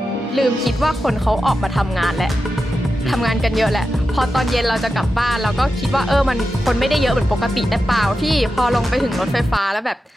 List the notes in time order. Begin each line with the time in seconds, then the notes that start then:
Already playing: G3 A#3 C4 F4 A#4 D5 F5 G5 D6, reverse cymbal
0.00 G4 C5
0.12 G#3 B3 C#4 D#4 A#4 D#5 G#5 C#6
0.39 G#3 B3 C#4 D#4 B4
0.67 A#1 A3 A#3 D4, kick, crash, low conga, shaker
0.82 shaker
0.94 open hi-hat, high conga, shaker
1.09 A#1, high conga, shaker
1.22 kick, shaker
1.37 high conga, shaker
1.48 A#1, open hi-hat, shaker
1.63 high conga, shaker
1.76 A1, kick, low conga, shaker
1.91 shaker
2.03 cross-stick, open hi-hat, high conga, shaker
2.18 A#1, shaker
2.30 kick, clap, shaker
2.45 cross-stick, high conga, shaker
2.58 A1, cross-stick, open hi-hat, low conga, shaker
2.72 mid tom, high conga, shaker
2.85 A#1, kick, low conga, shaker
3.00 shaker
3.12 open hi-hat, high conga, shaker
3.27 A#1, high conga, shaker
3.40 kick, shaker
3.54 snare, high conga, shaker
3.66 A#1, open hi-hat, shaker
3.82 high conga, shaker
3.94 C2, kick, low conga, shaker
4.09 cross-stick, shaker
4.21 cross-stick, open hi-hat, high conga, shaker
4.36 A#1, snare, shaker
4.49 kick, clap, shaker
4.63 high conga, shaker
4.76 snare, open hi-hat, low conga, shaker
4.91 mid tom, high conga, shaker
5.03 G1 G3 F4 A4 A#4 C5, kick, low conga, shaker
5.18 shaker
5.30 open hi-hat, high conga, shaker
5.45 G1, high conga, shaker
5.58 kick, shaker
5.73 high conga, shaker
5.85 G1, open hi-hat, shaker
6.00 high conga, shaker
6.12 F1, kick, low conga, shaker
6.27 shaker
6.39 cross-stick, open hi-hat, high conga, shaker
6.54 G1, shaker
6.67 kick, clap, shaker
6.82 cross-stick, high conga, shaker
6.94 F1, cross-stick, open hi-hat, low conga, shaker
7.09 mid tom, high conga, shaker
7.21 G1, kick, low conga, shaker
7.36 shaker
7.48 open hi-hat, high conga, shaker
7.64 G1, high conga, shaker
7.76 kick, shaker
7.91 snare, high conga, shaker
8.03 G1, open hi-hat, shaker
8.18 high conga, shaker
8.30 A#1, kick, low conga, shaker
8.45 cross-stick, shaker
8.58 cross-stick, open hi-hat, high conga, shaker
8.72 G1, snare, mid tom, shaker
8.85 A#3 B3 D#4, kick, clap, shaker
9.00 cross-stick, high conga, shaker
9.12 snare, open hi-hat, low conga, shaker
9.27 mid tom, high conga, shaker
9.39 A#1 A3 D4, kick, low conga, shaker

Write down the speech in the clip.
ลืมคิดว่าคนเขาออกมาทำงานแล้วอืมทำงานกันเยอะแหละ พอตอนเย็นเราจะกลับบ้านเราก็คิดว่าเออมันคนไม่ได้เยอะเหมือนปกติแต่เปล่าพี่พอลงไปถึงรถไฟฟ้าแล้วแบบ